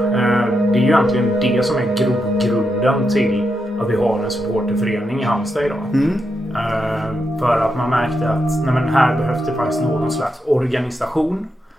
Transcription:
Already playing: ambient pad G#3 G#4 A#4 B4 D#5
5.04 ambient pad D#3
5.28 ambient pad F5
5.33 ambient pad D#4
5.39 ambient pad G4
5.53 ambient pad D6
9.65 felt piano D#5

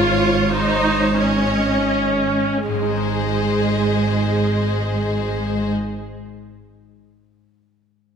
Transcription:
Already playing: double bass section G#1, cello section G#2, harp G#2 D#4 G4 C#5, viola section F4, violin section C5 C#5
0.52 viola section D#4, violin section C5 C#5
1.21 viola section C#4, violin section C#5 D#5
2.67 double bass section G#1, cello section G#2, harp G#2, viola section G#3, violin section G#4 C5 D#5
2.75 harp G#3
2.82 harp D#4
2.89 harp G#4
2.96 harp C5
3.03 harp G#5

